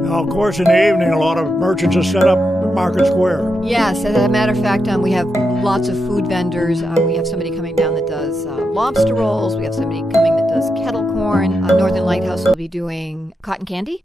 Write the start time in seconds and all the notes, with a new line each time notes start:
Already playing: C#3 E4 C#5
0.27 C#4
0.66 E4 E5
1.05 C#4
1.46 E4
1.84 F#2
2.21 C#4 C#5
2.62 A3
2.99 C#4 C#5
3.39 A3
3.77 C#4
4.15 B2 B4
4.56 G#3
4.95 G#4
5.35 B2 D#5
5.76 F#4
6.17 D#4
6.58 E3
6.96 G#4 B4
7.38 E4
7.77 G#4 B4
8.18 E4
8.58 G#4
8.96 A2 C#5
9.38 E4
9.77 C#4
10.14 E4 E5
10.55 C#4
10.94 E4
11.33 F#2
11.69 A3 C#5
12.10 F#3
12.46 A3 C#5